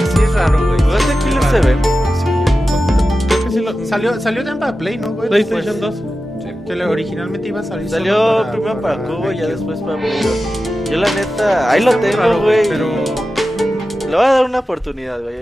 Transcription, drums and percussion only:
0.00 closed hi-hat medium
0.06 closed hi-hat medium
0.11 closed hi-hat soft
0.16 kick loud
0.16 closed hi-hat medium
0.47 kick medium
0.79 kick loud
0.79 closed hi-hat medium
0.99 snare loud
0.99 clap loud
1.21 closed hi-hat medium
1.31 closed hi-hat medium
1.42 closed hi-hat medium
1.63 kick loud
1.63 closed hi-hat medium
1.84 closed hi-hat medium
2.47 kick loud
2.47 cross-stick loud
2.47 snare medium
2.47 closed hi-hat medium
2.68 closed hi-hat medium
2.89 kick loud
2.99 closed hi-hat medium
3.20 closed hi-hat medium
3.30 snare loud
3.30 clap medium
3.30 closed hi-hat medium
3.30 open hi-hat medium
3.41 closed hi-hat medium
10.23 closed hi-hat medium
10.23 crash loud
10.54 closed hi-hat medium
10.65 closed hi-hat medium
10.86 closed hi-hat medium
11.06 snare loud
11.06 clap loud
11.06 closed hi-hat medium
11.12 closed hi-hat medium
11.17 closed hi-hat medium
11.23 closed hi-hat medium
11.38 closed hi-hat medium
11.91 closed hi-hat medium
12.12 closed hi-hat medium
12.64 closed hi-hat medium
13.06 closed hi-hat medium
13.17 closed hi-hat medium
13.37 snare loud
13.37 clap medium
13.37 open hi-hat medium
13.59 closed hi-hat medium
13.90 closed hi-hat medium
14.00 closed hi-hat medium

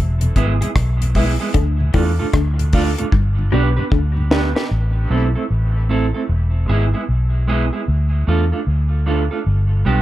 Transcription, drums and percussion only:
0.21 closed hi-hat medium
0.36 kick medium
0.36 closed hi-hat medium
0.62 closed hi-hat medium
0.76 kick loud
0.76 cross-stick loud
0.76 closed hi-hat medium
1.02 closed hi-hat medium
1.15 kick medium
1.15 open hi-hat medium
1.54 kick loud
1.54 closed hi-hat loud
1.94 kick loud
1.94 open hi-hat medium
2.33 kick loud
2.33 cross-stick loud
2.33 closed hi-hat medium
2.59 closed hi-hat soft
2.73 kick loud
2.73 open hi-hat medium
2.98 closed hi-hat medium
3.12 kick loud
3.92 kick loud
4.31 snare loud
4.56 snare medium

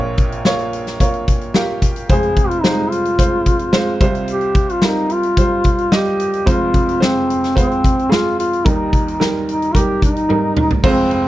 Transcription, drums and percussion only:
0.17 kick medium
0.17 closed hi-hat medium
0.32 closed hi-hat soft
0.45 snare medium
0.59 closed hi-hat soft
0.73 closed hi-hat medium
0.87 snare soft
0.87 closed hi-hat soft
1.00 kick medium
1.00 closed hi-hat medium
1.14 closed hi-hat soft
1.28 kick medium
1.28 closed hi-hat medium
1.41 closed hi-hat soft
1.54 snare loud
1.82 kick medium
1.82 closed hi-hat medium
1.96 closed hi-hat soft
2.09 kick loud
2.09 closed hi-hat medium
2.23 closed hi-hat soft
2.36 kick medium
2.36 closed hi-hat medium
2.51 closed hi-hat soft
2.64 snare medium
2.92 closed hi-hat medium
3.05 closed hi-hat soft
3.19 kick medium
3.19 closed hi-hat medium
3.46 kick medium
3.46 closed hi-hat medium
3.59 closed hi-hat soft
3.73 snare loud
4.01 kick loud
4.01 closed hi-hat medium
4.15 closed hi-hat soft
4.28 closed hi-hat medium
4.41 closed hi-hat soft
4.55 kick medium
4.55 closed hi-hat medium
4.69 closed hi-hat soft
4.82 snare medium
5.10 closed hi-hat medium
5.23 closed hi-hat soft
5.37 kick medium
5.37 closed hi-hat medium
5.64 kick medium
5.64 closed hi-hat medium
5.78 closed hi-hat soft
5.92 snare loud
6.06 closed hi-hat soft
6.20 closed hi-hat medium
6.33 closed hi-hat soft
6.47 kick loud
6.47 closed hi-hat medium
6.74 kick medium
6.74 closed hi-hat medium
6.89 closed hi-hat soft
7.02 snare loud
7.30 closed hi-hat medium
7.44 snare soft
7.44 closed hi-hat soft
7.57 kick medium
7.57 closed hi-hat medium
7.71 closed hi-hat soft
7.84 kick medium
7.84 closed hi-hat medium
7.99 closed hi-hat soft
8.12 snare loud
8.40 closed hi-hat medium
8.53 closed hi-hat soft
8.66 kick loud
8.66 closed hi-hat medium
8.93 kick medium
8.93 closed hi-hat medium
9.08 closed hi-hat soft
9.21 snare medium
9.49 closed hi-hat medium
9.62 closed hi-hat soft
9.75 kick medium
9.75 closed hi-hat medium
10.02 kick medium
10.02 closed hi-hat medium
10.16 closed hi-hat soft
10.30 high tom medium
10.57 mid tom medium
10.71 floor tom medium
10.84 kick loud
10.84 crash medium
11.11 ride medium

